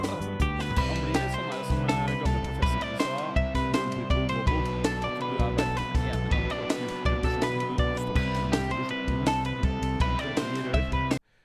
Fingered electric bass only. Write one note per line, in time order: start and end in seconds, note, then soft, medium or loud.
0.00 0.13 G2 medium
0.20 0.35 G2 medium
0.40 0.69 D2 medium
0.77 1.34 C2 loud
1.70 2.13 C2 medium
2.26 2.40 C2 loud
2.42 2.57 C2 loud
2.63 2.77 B1 loud
3.36 3.43 C2 loud
3.54 3.97 C3 medium
4.10 4.39 C3 medium
4.47 5.04 B1 loud
5.39 5.82 B1 medium
5.94 6.09 B1 loud
6.13 6.27 B1 loud
6.31 6.45 A1 loud
7.06 7.13 B1 loud
7.24 7.66 B2 medium
7.78 8.07 B2 medium
8.16 8.72 C2 loud
9.08 9.51 C2 medium
9.63 9.77 C2 loud
9.82 9.96 C2 loud
10.00 10.14 B1 loud
10.73 10.81 C2 medium
10.92 11.18 C3 medium